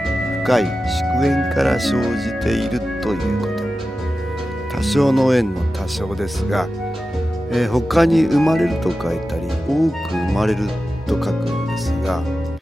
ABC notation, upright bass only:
X:1
M:4/4
L:1/8
Q:1/4=152
K:G#m
V:1 name="Upright bass" clef=bass
=A,,,4 E,,4 | A,,,4 =A,,,4 | G,,,4 D,,4 | G,,,4 D,,4 |
G,,,4 D,,4 | F,,,4 B,,,4 | E,,4 B,,,4 | A,,,4 D,,4 |]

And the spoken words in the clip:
深い祝縁から生じているということ。多少の縁の多少ですが、えー、他に生まれると書いたり多く生まれると書くんですが